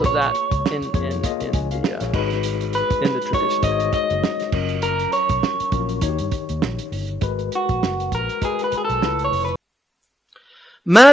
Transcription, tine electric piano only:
0.04 0.69 A#3 medium
0.04 0.70 F4 medium
0.04 0.70 G#4 medium
0.04 0.13 B4 medium
0.13 0.74 C#5 medium
0.93 1.16 A#3 medium
0.93 1.17 F4 medium
0.93 1.17 G#4 medium
0.93 1.17 C#5 medium
1.24 2.10 A#3 medium
1.24 2.11 F4 medium
1.24 1.54 G#4 medium
1.24 1.53 D#5 loud
1.54 1.71 D#5 medium
1.54 1.70 G#5 medium
1.72 2.00 A#4 medium
1.72 2.00 F5 medium
2.02 2.30 G#4 medium
2.02 2.30 C#5 medium
2.13 3.10 G#3 medium
2.13 3.10 D#4 medium
2.13 3.11 F#4 medium
2.13 3.11 B4 medium
3.33 3.56 G#3 medium
3.33 3.56 D#4 medium
3.33 3.56 F#4 medium
3.33 3.57 C#5 medium
3.63 4.49 G#3 medium
3.63 4.50 D#4 medium
3.63 4.50 F#4 medium
3.63 3.71 C5 medium
3.71 4.54 C#5 medium
4.53 5.49 F#3 medium
4.53 5.50 C#4 medium
4.53 5.50 F4 medium
4.53 5.50 A#4 medium
5.72 5.95 F#3 medium
5.72 5.96 C#4 medium
5.72 5.96 F4 medium
5.72 5.96 A#4 medium
6.01 6.88 D#3 medium
6.01 6.89 D#4 medium
6.01 6.10 F#4 medium
6.01 6.89 C#5 medium
6.09 6.92 G4 medium
7.21 8.08 G#3 medium
7.21 8.08 F#4 medium
7.21 8.09 A#4 medium
7.21 8.09 B4 medium
8.41 9.01 G#3 medium
8.41 9.02 F#4 medium
8.41 9.02 A#4 medium
8.41 9.02 B4 medium
9.01 9.51 C#3 medium
9.01 9.51 A3 medium
9.01 9.51 E4 medium
9.01 9.52 F4 medium
9.01 9.52 B4 medium

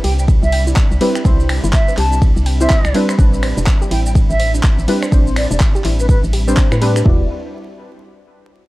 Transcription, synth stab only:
0.00 0.98 G3 medium
0.00 0.98 C4 medium
0.00 0.99 E4 medium
0.00 0.99 B4 medium
1.00 1.17 G3 medium
1.00 1.17 C4 medium
1.00 1.17 E4 medium
1.00 1.17 B4 loud
1.24 2.57 G3 medium
1.24 2.57 C4 medium
1.24 2.57 E4 medium
1.24 2.58 C5 medium
2.60 2.73 G3 medium
2.60 2.73 C4 medium
2.60 2.73 E4 medium
2.60 2.73 C5 medium
2.94 3.15 G3 loud
2.94 3.16 C4 medium
2.94 3.16 D4 medium
2.94 3.16 B4 loud
3.18 4.85 G3 medium
3.18 4.86 C4 medium
3.18 4.86 D4 medium
3.18 4.86 B4 medium
4.87 5.04 G3 medium
4.87 5.04 C4 medium
4.87 5.04 D4 medium
4.87 5.04 B4 loud
5.11 6.44 G3 medium
5.11 6.44 C4 medium
5.11 6.44 D4 medium
5.11 6.45 C5 medium
6.47 6.70 G3 medium
6.47 6.70 C4 medium
6.47 6.70 D4 medium
6.47 6.70 C5 loud
6.81 6.97 G3 medium
6.81 6.98 C4 medium
6.81 6.98 D4 medium
6.81 6.98 B4 loud
7.04 7.24 G3 medium
7.04 7.24 E4 medium
7.04 7.25 F#4 medium
7.04 7.25 D5 medium

